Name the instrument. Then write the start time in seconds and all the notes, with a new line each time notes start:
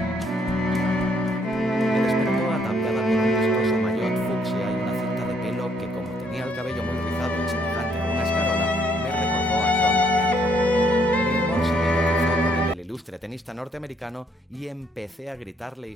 cello
Already playing: A#2 F#3 E4 C#5
0.26 B2 F#3 D4 D5
1.44 C3 A3 E4 C5
2.26 G3
2.67 A2 A3 F#4 C5
3.99 B2 F#3 D#4 B4
6.26 C#5
6.69 E2 G3 D5
7.10 B3 G4
7.51 A3
7.91 E2 G3 E5
8.32 G4
9.10 D#2 F#3 A4 F#5
9.50 A4
10.31 D#2 B4
10.73 A4
11.12 C5
11.52 E2 B3 D5
11.92 G4